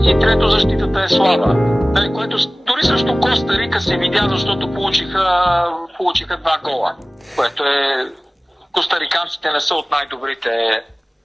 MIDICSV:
0, 0, Header, 1, 3, 480
1, 0, Start_track
1, 0, Key_signature, -4, "major"
1, 0, Tempo, 689655
1, 1018, Time_signature, 4, 2, 24, 8
1, 7412, End_track
2, 0, Start_track
2, 0, Title_t, "Grand piano"
2, 0, Program_c, 0, 0
2, 0, Note_on_c, 0, 58, 50
2, 41, Note_on_c, 0, 53, 84
2, 46, Note_on_c, 0, 57, 78
2, 54, Note_on_c, 0, 60, 80
2, 59, Note_on_c, 0, 63, 87
2, 63, Note_on_c, 0, 67, 98
2, 188, Note_off_c, 0, 58, 0
2, 646, Note_off_c, 0, 53, 0
2, 648, Note_off_c, 0, 57, 0
2, 652, Note_off_c, 0, 60, 0
2, 655, Note_off_c, 0, 63, 0
2, 657, Note_off_c, 0, 67, 0
2, 766, Note_on_c, 0, 53, 81
2, 768, Note_on_c, 0, 57, 76
2, 776, Note_on_c, 0, 60, 80
2, 783, Note_on_c, 0, 63, 74
2, 787, Note_on_c, 0, 69, 90
2, 949, Note_off_c, 0, 53, 0
2, 950, Note_off_c, 0, 57, 0
2, 954, Note_off_c, 0, 60, 0
2, 957, Note_off_c, 0, 63, 0
2, 960, Note_off_c, 0, 69, 0
2, 1004, Note_on_c, 0, 48, 90
2, 1011, Note_on_c, 0, 53, 72
2, 1016, Note_on_c, 0, 58, 79
2, 1023, Note_on_c, 0, 63, 77
2, 1032, Note_on_c, 0, 67, 70
2, 1077, Note_on_c, 0, 68, 88
2, 1079, Note_off_c, 0, 67, 0
2, 1669, Note_off_c, 0, 48, 0
2, 1672, Note_off_c, 0, 53, 0
2, 1675, Note_off_c, 0, 58, 0
2, 1678, Note_off_c, 0, 63, 0
2, 1705, Note_off_c, 0, 68, 0
2, 1962, Note_on_c, 0, 48, 86
2, 1968, Note_on_c, 0, 53, 83
2, 1975, Note_on_c, 0, 58, 83
2, 1980, Note_on_c, 0, 63, 86
2, 1986, Note_on_c, 0, 66, 82
2, 2032, Note_on_c, 0, 67, 103
2, 2037, Note_off_c, 0, 66, 0
2, 2566, Note_off_c, 0, 48, 0
2, 2569, Note_off_c, 0, 53, 0
2, 2573, Note_off_c, 0, 58, 0
2, 2575, Note_off_c, 0, 63, 0
2, 2601, Note_off_c, 0, 67, 0
2, 2685, Note_on_c, 0, 48, 87
2, 2689, Note_on_c, 0, 53, 70
2, 2698, Note_on_c, 0, 58, 76
2, 2703, Note_on_c, 0, 63, 77
2, 2708, Note_on_c, 0, 65, 85
2, 2869, Note_off_c, 0, 48, 0
2, 2870, Note_off_c, 0, 53, 0
2, 2875, Note_off_c, 0, 58, 0
2, 2878, Note_off_c, 0, 63, 0
2, 2880, Note_off_c, 0, 65, 0
2, 2927, Note_on_c, 0, 48, 87
2, 2933, Note_on_c, 0, 53, 76
2, 2938, Note_on_c, 0, 58, 76
2, 2947, Note_on_c, 0, 63, 73
2, 2954, Note_on_c, 0, 67, 93
2, 3590, Note_off_c, 0, 48, 0
2, 3593, Note_off_c, 0, 53, 0
2, 3595, Note_off_c, 0, 58, 0
2, 3600, Note_off_c, 0, 63, 0
2, 3603, Note_off_c, 0, 67, 0
2, 4607, Note_on_c, 0, 48, 83
2, 4614, Note_on_c, 0, 53, 71
2, 4617, Note_on_c, 0, 58, 70
2, 4626, Note_on_c, 0, 63, 75
2, 4632, Note_on_c, 0, 65, 93
2, 4789, Note_off_c, 0, 48, 0
2, 4793, Note_off_c, 0, 53, 0
2, 4794, Note_off_c, 0, 58, 0
2, 4799, Note_off_c, 0, 63, 0
2, 4802, Note_off_c, 0, 65, 0
2, 4850, Note_on_c, 0, 48, 74
2, 4854, Note_on_c, 0, 53, 72
2, 4860, Note_on_c, 0, 58, 77
2, 4868, Note_on_c, 0, 63, 70
2, 4873, Note_on_c, 0, 65, 69
2, 4919, Note_on_c, 0, 67, 84
2, 4920, Note_off_c, 0, 65, 0
2, 5511, Note_off_c, 0, 48, 0
2, 5513, Note_off_c, 0, 53, 0
2, 5516, Note_off_c, 0, 58, 0
2, 5520, Note_off_c, 0, 63, 0
2, 5546, Note_off_c, 0, 67, 0
2, 6296, Note_on_c, 0, 70, 49
2, 6435, Note_off_c, 0, 70, 0
2, 6446, Note_on_c, 0, 72, 59
2, 6451, Note_on_c, 0, 63, 53
2, 6534, Note_off_c, 0, 72, 0
2, 6537, Note_off_c, 0, 63, 0
2, 6539, Note_on_c, 0, 75, 61
2, 6543, Note_on_c, 0, 67, 53
2, 6677, Note_off_c, 0, 75, 0
2, 6679, Note_off_c, 0, 67, 0
2, 6682, Note_on_c, 0, 72, 46
2, 6686, Note_on_c, 0, 63, 38
2, 6911, Note_off_c, 0, 72, 0
2, 6913, Note_off_c, 0, 63, 0
2, 7412, End_track
3, 0, Start_track
3, 0, Title_t, "Upright bass"
3, 0, Program_c, 1, 32
3, 53, Note_on_c, 1, 29, 87
3, 368, Note_off_c, 1, 29, 0
3, 441, Note_on_c, 1, 31, 86
3, 637, Note_off_c, 1, 31, 0
3, 1015, Note_on_c, 1, 34, 89
3, 1211, Note_off_c, 1, 34, 0
3, 1259, Note_on_c, 1, 37, 81
3, 1376, Note_off_c, 1, 37, 0
3, 1974, Note_on_c, 1, 39, 97
3, 2365, Note_off_c, 1, 39, 0
3, 2458, Note_on_c, 1, 41, 83
3, 2653, Note_off_c, 1, 41, 0
3, 2693, Note_on_c, 1, 31, 74
3, 2890, Note_off_c, 1, 31, 0
3, 2934, Note_on_c, 1, 32, 80
3, 3773, Note_off_c, 1, 32, 0
3, 3798, Note_on_c, 1, 36, 67
3, 3877, Note_off_c, 1, 36, 0
3, 4278, Note_on_c, 1, 31, 73
3, 4475, Note_off_c, 1, 31, 0
3, 4860, Note_on_c, 1, 32, 89
3, 5054, Note_off_c, 1, 32, 0
3, 5098, Note_on_c, 1, 34, 73
3, 5216, Note_off_c, 1, 34, 0
3, 5815, Note_on_c, 1, 36, 67
3, 6011, Note_off_c, 1, 36, 0
3, 6055, Note_on_c, 1, 39, 83
3, 6251, Note_off_c, 1, 39, 0
3, 6295, Note_on_c, 1, 30, 70
3, 6491, Note_off_c, 1, 30, 0
3, 6537, Note_on_c, 1, 31, 81
3, 6732, Note_off_c, 1, 31, 0
3, 7412, End_track
0, 0, End_of_file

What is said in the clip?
И трето, защитата е слаба. Нали, което дори срещу Коста Рика се видя, защото получиха, получиха два гола. Което е... Костариканците не са от най-добрите